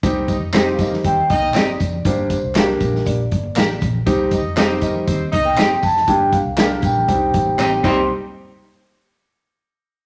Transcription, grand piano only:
X:1
M:4/4
L:1/8
Q:1/4=119
K:Cdor
V:1 name="Grand piano"
[G,CEG] z [G,CEG]2 z4 | [G,B,DG] z [G,B,D^FG]2 z4 | [G,CEG] z [G,CEFG]2 z4 | [G,B,DG] z [G,B,DAB]2 [G,CDEG]3 [G,CEG] |
z8 |]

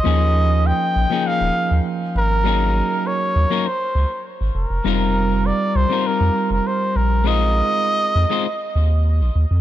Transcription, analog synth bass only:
X:1
M:4/4
L:1/16
Q:1/4=100
K:Ebmix
V:1 name="Analog synth bass" clef=bass
E,,4 z2 B,,, z2 E,,, z E,, z2 A,,,2- | A,,,2 z4 E,, z3 D,, z2 A,,, F,,, F,,, | F,,,4 z2 C,, z2 F,, z F,,, z2 B,,,2- | B,,,2 z4 F,, z3 E,,3 B,,, E,, F,, |]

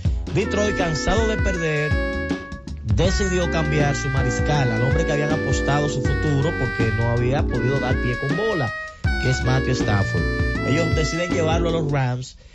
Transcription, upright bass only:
X:1
M:4/4
L:1/16
Q:"Swing 16ths" 1/4=80
K:E
V:1 name="Upright bass" clef=bass
E,,4 z3 E,, z2 D,, D,, z C,, =D,,2 | C,,4 _B,,,3 B,,, A,,,2 z2 =G,,,4 | F,,,4 F,,,3 =G,,, B,,,2 z6 | C,,4 ^A,,,3 A,,, =A,,,2 z2 =G,,,4 |]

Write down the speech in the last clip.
Detroit cansado de perder, decidió cambiar su mariscal al hombre que habían apostado su futuro porque no había podido dar pie con bola, que es Matthew Stafford. Ellos deciden llevarlo a los Rams